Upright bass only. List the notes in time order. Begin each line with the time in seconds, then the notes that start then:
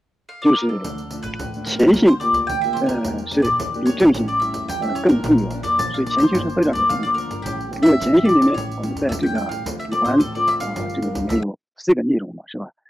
0.84 D2
1.24 A1
1.39 D2
1.78 A1
1.93 D2
2.33 D2
2.48 D2
2.89 D3
3.04 E2
3.44 A#2
3.60 E2
3.99 A#1
4.15 A1
4.54 E2
4.68 E2
5.08 A1
5.24 A#1
5.64 F2
5.79 A#1
6.19 D2
6.34 G1
6.74 D2
6.89 D2
7.30 G1
7.44 A1
7.85 E2
8.00 A1
8.40 E2
8.54 A1
8.95 E2
9.10 E2
9.50 A2
9.65 D2
10.05 A1
10.20 D2
10.60 A1
10.75 G1
11.16 D2
11.30 D2